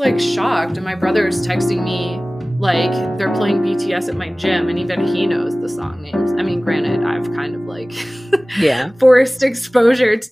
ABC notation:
X:1
M:4/4
L:1/16
Q:1/4=141
K:Bb
V:1 name="Grand piano"
[G,CDF]6 z3 [G,CDF]3 z2 [G,CDF] z | [A,^C^D^F]6 z3 [A,CDF]3 z2 [A,CDF] z | [G,CDF]6 z3 [G,CDF]3 z2 [G,CDF] z | [G,CDF]6 z3 [G,CDF]3 z2 [G,CDF] z |
[G,CDF]16- | [G,CDF]16 |]
V:2 name="Upright bass" clef=bass
B,,,6 F,,6 _C,,4- | _C,,6 =B,,6 _B,,4- | B,,6 F,,6 B,,,4- | B,,,6 F,,6 B,,,4 |
B,,,16- | B,,,16 |]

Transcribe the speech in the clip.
like shocked. And my brother is texting me like they're playing BTS at my gym and even he knows the song names. I mean, granted, I've kind of like yeah, forced exposure to,